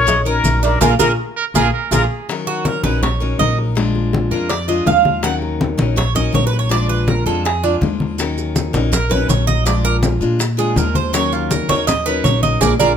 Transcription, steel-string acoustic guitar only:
0.07 muted steel-string acoustic guitar stroke
0.25 F#3 C#4 D#4 A#4
0.44 F#3 C#4 D#4 A#4
0.81 A#3 D4 F4
0.99 A#3 D4 F4
1.55 A#3 D4 F4
1.92 A#3 D4 F4
2.29 D#3 F#3 C#4 D#4 A#4
2.83 F#3 C#4 D#4 A#4
3.03 muted steel-string acoustic guitar stroke
3.20 F#3 C#4 D#4 A#4
3.40 F#3 C#4 D#4 A#4
3.75 F3 G#3 D4 F4
4.31 G#3 D4 F4
4.50 muted steel-string acoustic guitar stroke
4.68 G#3 D4 F4
4.86 F3 G#3 D4 F4
5.23 D#3 F#3 C#4 D#4 A#4
5.78 F#3 C#4 D#4 A#4
5.96 muted steel-string acoustic guitar stroke
6.15 F#3 C#4 D#4 A#4
6.32 F#3 C#4 D#4 A#4
6.69 F3 G#3 D4 F4
7.26 G#3 D4 F4
7.46 muted steel-string acoustic guitar stroke
7.64 G#3 D4 F4
7.81 F3 G#3 D4 F4
8.18 D#3 F#3 C#4 D#4 A#4
8.73 F#3 C#4 D#4 A#4
8.92 muted steel-string acoustic guitar stroke
9.10 F#3 C#4 D#4 A#4
9.28 F#3 C#4 D#4 A#4
9.65 F3 G#3 D4 F4
10.21 G#3 D4 F4
10.39 muted steel-string acoustic guitar stroke
10.57 G#3 D4 F4
10.76 F3 G#3 D4 F4
11.13 D#3 F#3 C#4 D#4 A#4
11.69 F#3 C#4 D#4 A#4
11.88 muted steel-string acoustic guitar stroke
12.07 F#3 C#4 D#4 A#4
12.25 F#3 C#4 D#4 A#4
12.62 A#3 D4 F4
12.80 A#3 D4 F4

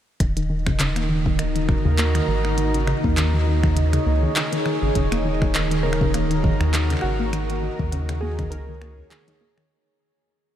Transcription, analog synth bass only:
0.20 D#1
1.85 D#2
2.28 G#1
3.04 D#2
4.06 C#2
4.82 G#1
4.95 D#1
6.61 D#2
7.03 G#1
7.79 D#2
8.52 C#2

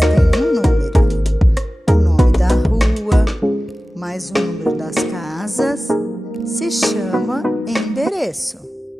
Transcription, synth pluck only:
0.02 A#3 D#4 F#4 A#4
0.64 A#3 D#4 F#4 A#4
0.95 A#3 D#4 G#4 A#4
1.87 A#3 D#4 G#4 A#4
2.18 B3 D#4 F#4 B4
2.49 B3 D#4 F#4 B4
3.11 B3 D#4 F#4 B4
3.42 G#3 C#4 F4 G#4
4.35 G#3 C#4 F4 G#4
4.66 A#3 D#4 F#4 A#4
4.97 A#3 D#4 F#4 A#4
5.58 A#3 D#4 F#4 A#4
5.89 A#3 D#4 G#4 A#4
6.82 A#3 D#4 G#4 A#4
7.13 B3 D#4 F#4 B4
7.44 B3 D#4 F#4 B4
8.06 B3 D#4 F#4

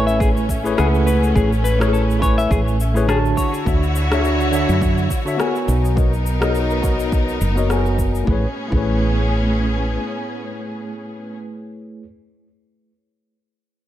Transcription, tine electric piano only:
Already playing: A3 E4 B4 C#5 G#5
0.64 A3 E4 G#4 B4 C#5
0.77 A3 E4 G#4 B4 F#5
1.34 A3 E4 G#4 B4 C#5
1.79 A3 E4 G#4 B4 C#5
2.20 A3 E4 B4 C#5 G#5
2.94 A3 E4 G#4 B4 C#5
3.06 D3 D4 F#4 C#5 A5
3.65 D3 D4 F#4 C#5 E5
4.11 D3 D4 F#4 C#5 E5
4.52 D3 D4 F#4 C#5 E5
5.25 D3 D4 F#4 C#5 E5
5.37 B3 F#4 A#4 C#5 G#5
5.95 B3 F#4 A#4 C#5 D#5
6.40 B3 F#4 A#4 C#5 D#5
6.82 B3 F#4 A#4 C#5 D#5
7.56 B3 F#4 A#4 C#5 D#5
7.69 B3 F#4 A#4 C#5 G#5
8.23 A3 E4
8.28 G#4 B4
8.33 C#5
8.68 A3 E4
8.73 G#4 B4
8.78 C#5

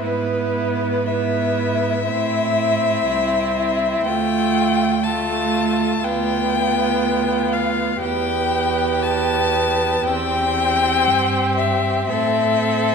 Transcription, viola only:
0.03 B3
1.07 B3
2.08 C4
4.06 A3
5.04 A3
6.03 B3
8.02 B3
10.07 C4
12.09 C4

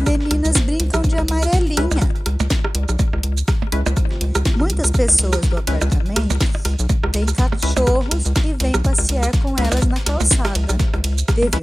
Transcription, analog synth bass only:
0.31 C#2
0.45 C#2
0.80 C#2
0.94 B1
1.18 C#2
1.28 C#2
1.77 C#2
1.91 C#2
2.26 C#2
2.40 C#2
2.75 C#2
2.89 B1
3.13 C#2
3.23 C#2
3.72 C#2
3.86 C#2
4.21 C#2
4.35 C#2
4.60 G#1
4.70 C#2
4.84 C#2
5.08 C#2
5.19 C#2
5.67 C#2
5.81 C#2
6.16 C#2
6.30 C#2
6.65 C#2
6.79 B1
7.03 C#2
7.14 C#2
7.63 C#2
7.77 C#2
8.11 C#2
8.25 C#2
8.60 C#2
8.74 B1
8.99 C#2
9.09 C#2
9.58 C#2
9.72 C#2
10.06 C#2
10.20 C#2
10.55 C#2
10.69 B1
10.94 C#2
11.04 C#2
11.53 C#2

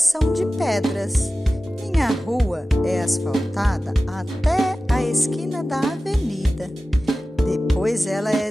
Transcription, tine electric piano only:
0.21 G2 A#3 D4 F4 A4
2.72 G2 A#3 D4 F4 A4
4.90 D#3 A#3 D4 F4 G4
7.38 D#3 A#3 D4 F4 A4

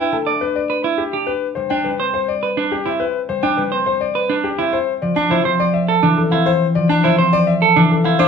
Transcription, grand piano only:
Already playing: G5
0.13 A4
0.41 B4
0.56 D5
0.98 G4
1.27 B4
1.55 C5
1.70 G5
1.84 B4
2.14 C5
2.28 D5
2.72 G4
2.86 E5
3.00 B4
3.29 C5
3.43 G5
3.57 B4
3.86 C5
4.01 D5
4.44 G4
4.58 E5
4.73 C5
5.02 D5
5.16 A5
5.30 C5
5.60 D5
5.74 E5
6.17 A4
6.31 F5
6.46 C5
6.75 D5
6.90 A5
7.04 C5
7.33 D5
7.47 E5
7.91 A4
8.04 F5
8.19 C5

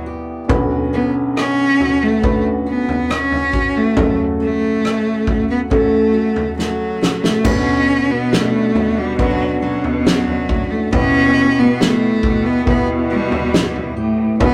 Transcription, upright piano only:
Already playing: B1 B2 B3 E4 D5 G5
0.48 B1 F#2 D3 C#4 F#4 B4
2.22 D3 C#4 F#4 B4
3.96 F#2 C#3 A3 C#4 F#4 A4
5.71 A3 C#4 F#4 A4
7.44 D3 C#4 F#4 B4
9.18 C#4 D4 F#4 B4
10.92 B2 B3 E4 G4 B4
12.65 B3 E4 G4 B4
14.40 D4 F#4 B4 C#5

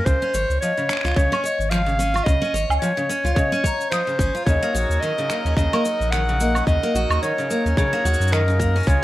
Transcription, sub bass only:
0.06 C#2
0.34 G#1
0.49 C#2
1.04 C#2
1.16 C#2
1.59 G#1
2.26 C#2
2.53 G#1
2.69 C#2
3.24 C#2
4.19 G#1
4.47 D#2
4.74 A#1
4.89 D#2
5.45 D#2
5.57 D#2
6.00 A#1
6.67 D#2
6.95 A#1
7.10 D#2
7.65 D#2
8.05 D#2
8.20 F#2
8.87 C#2

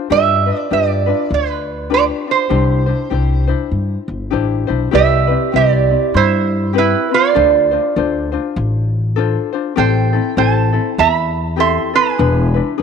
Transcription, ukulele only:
0.10 D4 F4 G4 B4
0.46 D4 F4 B4
0.70 D4 F4 G4 B4
1.06 D4 F4 B4
1.90 D4 F4 G4 B4
2.27 D4 F4
2.49 D4 E4 G4 C5
2.86 D4 E4 C5
3.10 D4 E4 G4 C5
3.47 D4 E4 C5
4.31 D4 E4 G4 C5
4.67 D4 E4 C5
4.91 C4 E4 G4 B4
5.27 C4 E4 B4
5.52 C4 E4 G4 B4
5.91 C4 E4
6.73 C4 E4 G4 B4
7.09 C4 B4
7.35 D4 F4 A4 C5
7.71 D4 F4 C5
7.96 D4 F4 A4 C5
8.32 D4 F4 C5
9.16 D4 F4 A4 C5
9.53 D4 F4 C5
9.76 C4 E4 G4 A4
10.13 C4 E4 A4
10.36 C4 E4 G4 A4
10.73 C4 E4 A4
11.56 C4 E4 G4 A4
11.94 C4 E4 A4
12.18 D4 E4 G#4 B4
12.54 D4 E4 B4
12.78 D4 G#4

